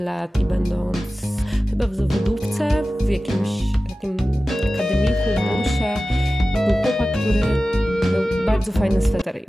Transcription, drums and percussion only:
0.35 kick, closed hi-hat
0.65 closed hi-hat
0.94 snare, closed hi-hat
1.09 closed hi-hat
1.24 closed hi-hat
1.38 kick, snare, closed hi-hat
1.53 closed hi-hat
1.67 closed hi-hat
1.82 kick, closed hi-hat
2.10 snare, closed hi-hat
2.25 kick, closed hi-hat
2.40 open hi-hat
2.55 closed hi-hat
2.70 kick, closed hi-hat
2.84 closed hi-hat
2.99 closed hi-hat
3.15 closed hi-hat
3.28 snare, closed hi-hat
3.44 closed hi-hat
3.59 closed hi-hat
3.74 kick, closed hi-hat
3.89 closed hi-hat
4.04 closed hi-hat
4.19 kick, closed hi-hat
4.33 closed hi-hat
4.47 snare, closed hi-hat
4.62 kick, closed hi-hat
4.78 open hi-hat
5.06 kick, crash
5.36 closed hi-hat
5.52 high conga
5.66 snare, closed hi-hat
5.95 snare, closed hi-hat, high conga, low conga
6.11 snare
6.26 closed hi-hat
6.40 kick, high conga
6.55 closed hi-hat
6.70 kick
6.84 snare, closed hi-hat
7.14 open hi-hat, low conga
7.29 high conga
7.43 kick, closed hi-hat
7.73 closed hi-hat
7.87 high conga
8.02 snare, closed hi-hat
8.31 closed hi-hat, high conga, low conga
8.61 closed hi-hat
8.74 kick, high conga
8.91 closed hi-hat
9.05 kick

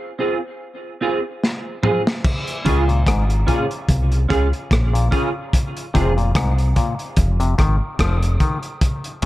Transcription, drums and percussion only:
1.44 snare
1.83 mid tom
2.07 snare
2.24 kick, crash
2.47 closed hi-hat
2.66 kick, closed hi-hat
2.89 closed hi-hat
3.07 kick, cross-stick, closed hi-hat
3.30 closed hi-hat
3.48 kick, closed hi-hat
3.71 closed hi-hat
3.89 kick, closed hi-hat
4.12 closed hi-hat
4.30 kick, cross-stick, closed hi-hat
4.53 closed hi-hat
4.71 kick, cross-stick, closed hi-hat
4.95 closed hi-hat
5.12 kick, closed hi-hat
5.53 kick, closed hi-hat
5.77 closed hi-hat
5.95 kick, closed hi-hat
6.18 closed hi-hat
6.35 kick, cross-stick, closed hi-hat
6.58 closed hi-hat
6.76 kick, closed hi-hat
6.99 closed hi-hat
7.17 kick, closed hi-hat
7.40 closed hi-hat
7.59 kick, cross-stick, closed hi-hat
7.99 kick, cross-stick, closed hi-hat
8.22 closed hi-hat
8.40 kick, closed hi-hat
8.63 closed hi-hat
8.81 kick, closed hi-hat
9.04 closed hi-hat
9.22 closed hi-hat

